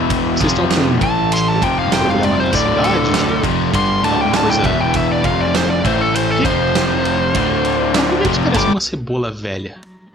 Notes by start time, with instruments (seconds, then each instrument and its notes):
Already playing: picked electric bass E1, overdriven electric guitar E2 B2 E3, tonewheel organ B3 E4 E5
0.10 kick, ride
0.40 picked electric bass F1, overdriven electric guitar F2 C3 F3, tonewheel organ C4 F4 F5, kick, ride
0.70 snare, ride
1.00 picked electric bass A1, overdriven electric guitar A2 E3 A3, tonewheel organ A3 E4 E5, lead electric guitar A5, kick, ride
1.32 lead electric guitar C6, ride
1.48 lead electric guitar A5
1.61 picked electric bass F1, overdriven electric guitar F2 C3 F3, tonewheel organ C4 F4 F5, lead electric guitar G5, kick, ride
1.79 lead electric guitar F5
1.92 lead electric guitar G5, snare, ride
2.10 lead electric guitar F5
2.23 lead electric guitar D5, ride
2.40 lead electric guitar C5
2.53 picked electric bass D1, overdriven electric guitar D2 A2 D3, tonewheel organ A3 F4 D5, lead electric guitar D5, kick, ride
2.84 lead electric guitar A4, ride
3.14 snare, ride
3.43 picked electric bass F1, overdriven electric guitar F2 C3 F3, kick, ride
3.73 picked electric bass G1, overdriven electric guitar G2 D3 G3, lead electric guitar C6, kick, ride
4.03 picked electric bass D1, overdriven electric guitar D2 A2 D3, lead electric guitar A5, ride
4.21 lead electric guitar G5
4.33 lead electric guitar A5, snare, ride
4.50 lead electric guitar G5
4.63 picked electric bass E1, overdriven electric guitar E2 B2 E3, tonewheel organ B3 E4 E5, lead electric guitar E5, kick, ride
4.81 lead electric guitar G5
4.94 lead electric guitar E5, kick, ride
5.11 lead electric guitar D5
5.24 picked electric bass F1, overdriven electric guitar F2 C3 F3, tonewheel organ C4 F4 F5, lead electric guitar F5, kick, ride
5.41 lead electric guitar D5
5.55 lead electric guitar C5, snare, ride
5.70 lead electric guitar D5
5.84 picked electric bass A1, overdriven electric guitar A2 E3 A3, tonewheel organ A3 E4 E5, lead electric guitar C5, kick, ride
6.01 lead electric guitar A4
6.15 lead electric guitar C5, ride
6.31 lead electric guitar A4
6.44 picked electric bass F1, overdriven electric guitar F2 C3 F3, tonewheel organ C4 F4 F5, lead electric guitar C5, kick, ride
6.75 snare, ride
7.05 ride
7.34 picked electric bass D1, overdriven electric guitar D2 A2 D3, tonewheel organ A3 F4 D5, kick, ride
7.65 ride
7.94 snare, ride
8.25 picked electric bass F1, overdriven electric guitar F2 C3 F3, kick, ride
8.54 picked electric bass G1, overdriven electric guitar G2 D3 G3, lead electric guitar D6, kick, ride